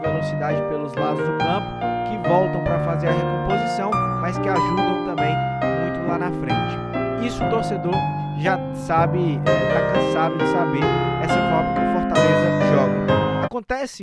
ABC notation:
X:1
M:3/4
L:1/16
Q:1/4=136
K:Bbmix
V:1 name="Grand piano"
e4 d4 c2 B2 | g4 f4 e4 | d4 c4 f4 | [K:Cm] d'6 =b2 g4 |
f4 e4 z4 | g4 =e4 f4 | a4 g6 z2 | [ce]2 [Bd]2 [Gc]4 [GB]4 |
[FA]4 [cf]6 z2 | [=Be]4 [Bd]4 [Ac]3 d |]
V:2 name="Grand piano"
G,,,4 [B,G]4 [E,B,G]4 | B,,,4 [B,F]4 [D,B,F]4 | D,,4 [B,F]4 [F,B,F]4 | [K:Cm] =B,,,4 [DG]4 [F,DG]4 |
C,,4 [CG]4 [E,CG]4 | B,,,4 [CG]4 [A,,,F,Cc]4 | G,,,4 [Cc]4 [G,,,D,D=B]4 | [C,,,C,,]4 [E,C]4 [E,C]4 |
[C,,,C,,]4 [A,CF]4 [A,CF]4 | [G,,,G,,]4 [G,=B,G]4 [A,,,A,,CE]4 |]